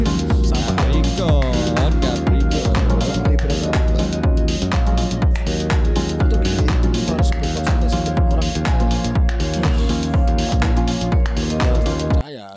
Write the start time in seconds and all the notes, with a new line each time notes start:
Already playing: F#3 G#3 C#5 F5, impact
0.05 D#2 F#3 G#3 C#4 F4, open hi-hat
0.19 F#4 A#4, closed hi-hat
0.30 F#3 G#3 C#4 F4, kick
0.44 closed hi-hat
0.55 open hi-hat
0.68 F#2, closed hi-hat
0.79 A#1 A#4 C#5, kick, clap
0.93 F#3 G#3 C#4 F4, closed hi-hat
1.04 F#3 G#3 C#4 F4, open hi-hat
1.18 A#1, closed hi-hat
1.28 kick
1.42 finger snap, closed hi-hat
1.53 D#2 D#4 F#4, open hi-hat
1.67 closed hi-hat
1.77 kick, clap
1.91 C#4 F4, closed hi-hat
2.02 D#2 F#3 G#3 C#4 F4, open hi-hat
2.16 closed hi-hat
2.27 F#3 G#3 C#4 F#4 A#4 F5, kick
2.40 D#2, closed hi-hat
2.51 open hi-hat
2.65 A#1, kick, closed hi-hat
2.76 kick, clap
2.90 F#3 G#3 C#4 F4, closed hi-hat
3.01 F#3 G#3 C#4 F5, open hi-hat
3.14 A#1, closed hi-hat
3.25 A#4 C#5 D#5, kick
3.39 finger snap, closed hi-hat
3.50 D#2, open hi-hat
3.63 F#4 D#5, closed hi-hat
3.74 kick, clap
3.88 closed hi-hat
3.99 D#2 F#3 G#3 C#4 F4, open hi-hat
4.12 F#4 D#5, closed hi-hat
4.24 F#3 G#3 C#4 F4, kick
4.37 closed hi-hat
4.48 open hi-hat
4.62 F#2, closed hi-hat
4.73 A#1 C#5 F5, kick, clap
4.86 F#3 G#3 C#4 F4, closed hi-hat
4.97 F#3 G#3 C#4 F4, open hi-hat
5.11 A#1, closed hi-hat
5.22 kick
5.36 finger snap, closed hi-hat
5.46 D#2 F#4 A#4, open hi-hat
5.60 closed hi-hat
5.71 kick, clap
5.85 F4 G#4, closed hi-hat
5.96 D#2 F#3 G#3 C#4 F4, open hi-hat
6.09 closed hi-hat
6.20 F#3 G#3 C#4 D#4 F#4 F5, kick
6.34 D#2, closed hi-hat
6.45 F#2, open hi-hat
6.58 A#1, kick, closed hi-hat
6.69 kick, clap
6.83 F#3 G#3 C#4 F4, closed hi-hat
6.94 F3 A#3 C#4 F4, open hi-hat
7.08 D#2, closed hi-hat
7.19 A#3 F4 C#5 F5, kick
7.32 finger snap, closed hi-hat
7.43 D#2, open hi-hat
7.57 C#5 F5, closed hi-hat
7.68 kick, clap
7.81 closed hi-hat
7.92 D#2 F3 A#3 C#4 F4, open hi-hat
8.06 C#5 F5, closed hi-hat
8.17 F3 A#3 C#4 F4, kick
8.31 closed hi-hat
8.42 open hi-hat
8.55 D#2, closed hi-hat
8.66 A#1 F5 G#5, kick, clap
8.80 F3 A#3 C#4 F4, closed hi-hat
8.91 F3 A#3 C#4 F4, open hi-hat
9.04 A#1, closed hi-hat
9.15 kick
9.29 finger snap, closed hi-hat
9.40 D#2 A#4 C#5, open hi-hat
9.54 closed hi-hat
9.64 kick, clap
9.78 C#4 A#4, closed hi-hat
9.89 D#2 F3 A#3 C#4 F4, open hi-hat
10.03 closed hi-hat
10.14 F3 A#3 C#4 F4 C#5 F5, kick
10.27 D#2, closed hi-hat
10.38 open hi-hat
10.52 A#1, kick, closed hi-hat
10.63 kick, clap
10.77 F3 A#3 C#4 F4, closed hi-hat
10.87 F3 A#3 C#4 F4, open hi-hat
11.01 A#1, closed hi-hat
11.12 A#4 C#5, kick
11.26 finger snap, closed hi-hat
11.37 D#2, open hi-hat
11.50 A#4 D#5, closed hi-hat
11.61 kick, clap
11.75 closed hi-hat
11.86 D#2 F3 A#3 C#4 F4, open hi-hat
11.99 A#4 D#5, closed hi-hat
12.10 F3 A#3 C#4 F4, kick